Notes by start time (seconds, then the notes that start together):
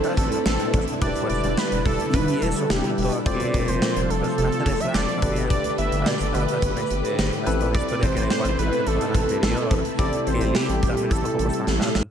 Already playing: C3 A3 C4 D4 E4 A4 C5
0.04 closed hi-hat
0.17 A1 C4 E4 A4 B4, kick, closed hi-hat
0.32 closed hi-hat
0.46 A1 A4, snare
0.60 closed hi-hat
0.74 A1, kick, closed hi-hat
0.88 closed hi-hat
1.01 E1 D3 G3 D4 E4 G4 B4 D5, kick, closed hi-hat
1.16 closed hi-hat
1.30 E1 D5, closed hi-hat
1.44 E1, closed hi-hat
1.58 B4, snare
1.72 E1, closed hi-hat
1.86 E1 A4, kick, open hi-hat
2.00 closed hi-hat
2.14 E1 B4, kick, closed hi-hat
2.28 closed hi-hat
2.42 E1 A4, closed hi-hat
2.56 closed hi-hat
2.70 E1 G4, snare
2.84 closed hi-hat
2.98 E1, open hi-hat
3.12 closed hi-hat
3.26 F1 C3 F3 A3 C4 F4 A4 C5 D5, kick, closed hi-hat
3.40 closed hi-hat
3.54 F1, kick, closed hi-hat
3.68 F1 C5, closed hi-hat
3.82 snare
3.96 F1, closed hi-hat
4.10 F1 A4, closed hi-hat
4.24 closed hi-hat
4.38 F1 A4, closed hi-hat
4.52 closed hi-hat
4.66 F1, kick, closed hi-hat
4.80 E5, closed hi-hat
4.94 F1 D5, snare
5.08 closed hi-hat
5.22 G1 D3 D4 G4 A4 B4, kick, closed hi-hat
5.36 closed hi-hat
5.50 D5, kick, closed hi-hat
5.64 closed hi-hat
5.78 G1 E5, closed hi-hat
5.92 G1, closed hi-hat
6.06 D5, snare
6.20 G1, closed hi-hat
6.34 G1 B4, closed hi-hat
6.48 closed hi-hat
6.62 G1, kick, closed hi-hat
6.77 closed hi-hat
6.90 G1, closed hi-hat
7.05 closed hi-hat
7.19 G1, snare
7.33 closed hi-hat
7.46 A1 C3 C4 E4 A4 B4, closed hi-hat
7.61 closed hi-hat
7.75 D5, kick, closed hi-hat
7.89 closed hi-hat
8.03 A1 C5, kick, closed hi-hat
8.17 A1, closed hi-hat
8.30 C5, snare
8.45 A1, closed hi-hat
8.59 A1 B4, closed hi-hat
8.73 closed hi-hat
8.87 A1 A4, closed hi-hat
9.01 closed hi-hat
9.14 A1 C4 E4 A4 B4, kick, closed hi-hat
9.29 closed hi-hat
9.43 A1 A4, snare
9.57 closed hi-hat
9.71 A1, kick, closed hi-hat
9.85 closed hi-hat
9.99 A1 G3 C4 E4 G4 A4 D5, kick, closed hi-hat
10.13 closed hi-hat
10.27 A1 C5, closed hi-hat
10.41 A1, closed hi-hat
10.55 G4, snare
10.69 A1, closed hi-hat
10.83 A1, kick, closed hi-hat
10.97 closed hi-hat
11.11 A1 A4, kick, closed hi-hat
11.25 closed hi-hat
11.39 A1, closed hi-hat
11.53 closed hi-hat
11.67 A1, snare
11.81 snare
11.95 A1, snare